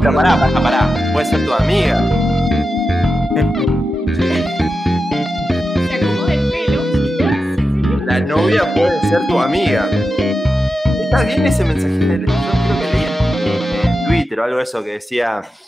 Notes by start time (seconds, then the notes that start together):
0.01 F1 G#3 A#3 C4 D#4 G4
0.30 C5
0.43 F1
0.53 G#3 A#3 C4 D#4 F4
0.69 D#5
0.80 F1
0.95 F2 F5
1.32 D#2 C5
1.59 G#1 D#5
1.84 A#1 F5
1.98 G#3 A#3 C4 D#4 G4
2.09 F1 G#3 A#3 C4 D#4 A#4
2.51 D2
2.63 G#3 A#3 C4 D#4 G#4
2.77 muted slap bass stroke
2.89 F2
3.03 F1
3.29 G#3 A#3 C4 D#4 G#4, muted slap bass stroke
3.41 G#1
3.55 G#3 A#3 C4 D#4 G4
3.67 F1 G5
3.93 D#5, muted slap bass stroke
4.07 D#2
4.19 F2 F3 G#3 C4 D#4 G4 C5
4.36 D#5
4.45 F5, muted slap bass stroke
4.59 D#2 G#5
4.71 muted slap bass stroke
4.85 F2 F3 G#3 C4 D#4 G4
5.11 D3 F5
5.26 F5
5.38 muted slap bass stroke
5.49 F2 F3 G#3 C4 D#4 G4 D#5
5.64 muted slap bass stroke
5.75 F2 C5
5.90 muted slap bass stroke
6.01 G#2 F3 G#3 C4 D#4 G4 B4
6.27 C#2
6.67 C#2 E3 B3 C#4 D#4 G#4
6.94 C#2
7.19 F2 E3 B3 C#4 D#4 B4
7.31 F#2
7.58 C#2
7.83 C#2 F#3 A#3 C#4 E4 G#4
7.98 muted slap bass stroke
8.10 F#2
8.35 G#2 G3 C4 D4 D#4 A#4 C5
8.52 D#5
8.62 F5, muted slap bass stroke
8.76 G2 G#5
8.88 muted slap bass stroke
9.02 G#2 G3 C4 D4 D#4 A#4
9.29 F3 F5
9.43 F5
9.55 muted slap bass stroke
9.66 G#2 G3 C4 D4 D#4 A#4 D#5
9.80 muted slap bass stroke
9.92 G#2
9.96 C5
10.06 muted slap bass stroke
10.18 G2 G3 C4 D4 D#4 F4 D#5
10.45 C2
10.85 C2 F#3 A#3 C4 D#4 A#4
11.11 C2
11.37 F#2 F#3 C4 D4 D#4 A#4
11.49 B1
11.75 F#2
12.00 F#2 F#3 A3 C#4 D#4 G#4
12.16 muted slap bass stroke
12.27 B1 G#4 F5
12.53 A#1 F3 A#3 C4 C#4 G#4 F5
12.81 A#4 D#5
12.93 G#1
13.06 A#4 D#5, muted slap bass stroke
13.20 A#1 F3 A#3 C4 C#4 G#4
13.33 D#4 C5
13.46 G2
13.60 D#4 C5
13.72 muted slap bass stroke
13.83 A#1 F3 A#3 C4 C#4 G#4 F5
14.09 A#1